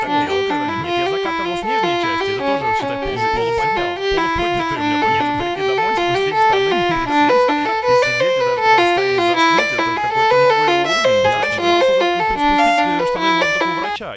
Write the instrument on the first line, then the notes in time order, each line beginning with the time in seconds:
violin
0.07 D4
0.29 G4
0.50 D4
0.68 E4
0.86 F4
1.06 G4
1.25 E4
1.45 F4
1.65 A4
1.83 F4
2.03 E4
2.20 G4
2.41 C#4
2.63 A4
2.82 C#4
3.02 G4
3.18 A4
3.37 A#4
3.58 A4
3.77 F4
3.98 G4
4.17 E4
4.39 F4
4.59 E4
4.78 D4
5.02 A4
5.20 D4
5.40 F4
5.57 G4
5.78 A4
5.97 F4
6.14 G4
6.33 A4
6.53 G4
6.71 F4
6.91 E4
7.08 D4
7.29 B4
7.48 D4
7.65 A4
7.84 B4
8.02 D5
8.20 C5
8.41 B4
8.59 A4
8.78 F4
8.97 G4
9.18 F4
9.36 E4
9.58 D5
9.78 E4
9.96 G#4
10.12 A4
10.31 B4
10.50 A4
10.67 F4
10.86 E5
11.05 C5
11.24 G#4
11.43 D5
11.60 F4
11.81 C5
12.00 F4
12.20 A4
12.38 D4
12.58 F5
12.78 D4
12.99 B4
13.18 E4
13.41 D5
13.61 E4
13.83 G#4